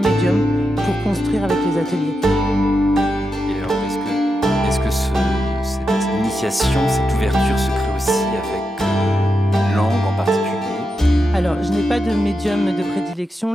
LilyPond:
<<
  \new Staff \with { instrumentName = "Five-string banjo" } { \time 3/4 \key d \minor \tempo 4 = 82 a'4 g'4 a'4 | a'4 g'4 a'4 | a'4 g'4 a'4 | a'4 g'4 a'4 |
a'4 g'4 a'4 | r2. | }
  \new Staff \with { instrumentName = "Steel-string acoustic guitar" } { \time 3/4 \key d \minor <d f c' d' a'>4 <f c' d' a'>8 <c' d' a'>8 <f c' d' a'>8 <c' d' a'>8 | <g, d g bes d' a'>4 <g bes d' a'>8 <g bes d' a'>8 <g bes d' a'>8 <g bes d' a'>8 | <c g bes e' g'>4 <g bes e' g'>4 <g bes e' g'>8 <bes e' g'>8 | <c g bes e' g'>4 <g bes e' g'>8 <bes e' g'>8 <g bes e' g'>8 <bes e' g'>8 |
<c g bes e' g'>4 <g bes e' g'>8 <bes e' g'>8 <g bes e' g'>8 <bes e' g'>8 | <d f d' f' a'>4 <f d' f' a'>8 <d' f' a'>8 <f d' f' a'>8 <d' f' a'>8 | }
  \new Staff \with { instrumentName = "Upright bass" } { \clef bass \time 3/4 \key d \minor a,,2 r4 | g,,2 r4 | c,2 r4 | c,2 r4 |
g,2 r4 | d,2 r4 | }
>>